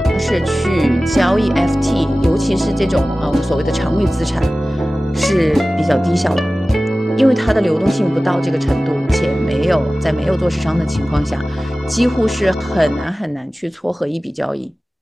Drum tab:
CC |------------------------|------------------------|x-----------------------|
HH |x---x-x---x-x---x-x---x-|x---x-x---x-x---x-x---x-|------------------------|
SD |------o-----------o-----|------o-----------o---o-|------------------------|
T2 |------------------------|------------------------|--------o---------------|
FT |------------------------|------------------------|---------o--------------|
BD |o-----------o---o-----o-|o-----------o---o-----o-|o---------o-------------|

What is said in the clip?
式去交易 FT，尤其是这种啊我们所谓的长尾资产 是比较低效的，因为它的流动性不到这个程度，且没有在没有做市商的情况下，几乎是很难很难去撮合一笔交易，